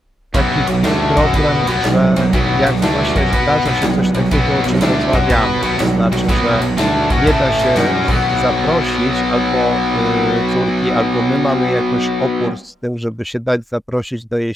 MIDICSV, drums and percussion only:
0, 0, Header, 1, 2, 480
1, 0, Start_track
1, 0, Tempo, 495868
1, 329, Time_signature, 4, 2, 24, 8
1, 5609, Tempo, 487409
1, 12878, End_track
2, 0, Start_track
2, 0, Title_t, "Drums"
2, 332, Note_on_c, 9, 36, 91
2, 332, Note_on_c, 9, 51, 88
2, 429, Note_off_c, 9, 36, 0
2, 429, Note_off_c, 9, 51, 0
2, 652, Note_on_c, 9, 51, 70
2, 749, Note_off_c, 9, 51, 0
2, 811, Note_on_c, 9, 51, 87
2, 825, Note_on_c, 9, 38, 100
2, 908, Note_off_c, 9, 51, 0
2, 921, Note_off_c, 9, 38, 0
2, 1129, Note_on_c, 9, 51, 74
2, 1132, Note_on_c, 9, 36, 99
2, 1226, Note_off_c, 9, 51, 0
2, 1229, Note_off_c, 9, 36, 0
2, 1294, Note_on_c, 9, 51, 88
2, 1295, Note_on_c, 9, 36, 94
2, 1391, Note_off_c, 9, 51, 0
2, 1392, Note_off_c, 9, 36, 0
2, 1618, Note_on_c, 9, 51, 70
2, 1715, Note_off_c, 9, 51, 0
2, 1778, Note_on_c, 9, 51, 82
2, 1792, Note_on_c, 9, 38, 108
2, 1875, Note_off_c, 9, 51, 0
2, 1889, Note_off_c, 9, 38, 0
2, 2094, Note_on_c, 9, 51, 74
2, 2190, Note_off_c, 9, 51, 0
2, 2257, Note_on_c, 9, 51, 81
2, 2259, Note_on_c, 9, 36, 102
2, 2354, Note_off_c, 9, 51, 0
2, 2355, Note_off_c, 9, 36, 0
2, 2580, Note_on_c, 9, 51, 68
2, 2669, Note_on_c, 9, 38, 31
2, 2677, Note_off_c, 9, 51, 0
2, 2731, Note_on_c, 9, 51, 86
2, 2745, Note_off_c, 9, 38, 0
2, 2745, Note_on_c, 9, 38, 100
2, 2828, Note_off_c, 9, 51, 0
2, 2842, Note_off_c, 9, 38, 0
2, 3055, Note_on_c, 9, 51, 67
2, 3057, Note_on_c, 9, 36, 93
2, 3152, Note_off_c, 9, 51, 0
2, 3153, Note_off_c, 9, 36, 0
2, 3220, Note_on_c, 9, 36, 92
2, 3220, Note_on_c, 9, 51, 86
2, 3316, Note_off_c, 9, 36, 0
2, 3317, Note_off_c, 9, 51, 0
2, 3537, Note_on_c, 9, 51, 61
2, 3634, Note_off_c, 9, 51, 0
2, 3694, Note_on_c, 9, 51, 87
2, 3707, Note_on_c, 9, 38, 106
2, 3790, Note_off_c, 9, 51, 0
2, 3804, Note_off_c, 9, 38, 0
2, 4011, Note_on_c, 9, 51, 66
2, 4108, Note_off_c, 9, 51, 0
2, 4110, Note_on_c, 9, 38, 32
2, 4174, Note_on_c, 9, 51, 80
2, 4178, Note_on_c, 9, 36, 97
2, 4207, Note_off_c, 9, 38, 0
2, 4271, Note_off_c, 9, 51, 0
2, 4275, Note_off_c, 9, 36, 0
2, 4491, Note_on_c, 9, 51, 66
2, 4587, Note_off_c, 9, 51, 0
2, 4589, Note_on_c, 9, 38, 31
2, 4654, Note_on_c, 9, 51, 90
2, 4667, Note_off_c, 9, 38, 0
2, 4667, Note_on_c, 9, 38, 104
2, 4751, Note_off_c, 9, 51, 0
2, 4764, Note_off_c, 9, 38, 0
2, 4967, Note_on_c, 9, 51, 66
2, 4971, Note_on_c, 9, 36, 94
2, 5064, Note_off_c, 9, 51, 0
2, 5068, Note_off_c, 9, 36, 0
2, 5128, Note_on_c, 9, 51, 91
2, 5133, Note_on_c, 9, 36, 105
2, 5224, Note_off_c, 9, 51, 0
2, 5229, Note_off_c, 9, 36, 0
2, 5445, Note_on_c, 9, 51, 72
2, 5542, Note_off_c, 9, 51, 0
2, 5605, Note_on_c, 9, 51, 89
2, 5618, Note_on_c, 9, 38, 96
2, 5703, Note_off_c, 9, 51, 0
2, 5717, Note_off_c, 9, 38, 0
2, 5934, Note_on_c, 9, 51, 71
2, 6027, Note_on_c, 9, 38, 33
2, 6032, Note_off_c, 9, 51, 0
2, 6094, Note_on_c, 9, 36, 99
2, 6097, Note_on_c, 9, 51, 90
2, 6126, Note_off_c, 9, 38, 0
2, 6192, Note_off_c, 9, 36, 0
2, 6195, Note_off_c, 9, 51, 0
2, 6418, Note_on_c, 9, 51, 67
2, 6517, Note_off_c, 9, 51, 0
2, 6579, Note_on_c, 9, 51, 91
2, 6593, Note_on_c, 9, 38, 100
2, 6677, Note_off_c, 9, 51, 0
2, 6691, Note_off_c, 9, 38, 0
2, 6897, Note_on_c, 9, 36, 104
2, 6897, Note_on_c, 9, 51, 67
2, 6995, Note_off_c, 9, 51, 0
2, 6996, Note_off_c, 9, 36, 0
2, 7062, Note_on_c, 9, 36, 101
2, 7063, Note_on_c, 9, 51, 85
2, 7160, Note_off_c, 9, 36, 0
2, 7161, Note_off_c, 9, 51, 0
2, 7380, Note_on_c, 9, 51, 65
2, 7479, Note_off_c, 9, 51, 0
2, 7543, Note_on_c, 9, 51, 77
2, 7557, Note_on_c, 9, 38, 97
2, 7642, Note_off_c, 9, 51, 0
2, 7655, Note_off_c, 9, 38, 0
2, 7860, Note_on_c, 9, 49, 82
2, 7862, Note_on_c, 9, 36, 100
2, 7959, Note_off_c, 9, 49, 0
2, 7960, Note_off_c, 9, 36, 0
2, 12878, End_track
0, 0, End_of_file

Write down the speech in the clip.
taki problem, że jak właśnie zdarza się coś takiego, o czym rozmawiamy, to znaczy, że nie da się zaprosić albo y, córki, albo my mamy jakoś opór z tym, żeby się dać zaprosić do jej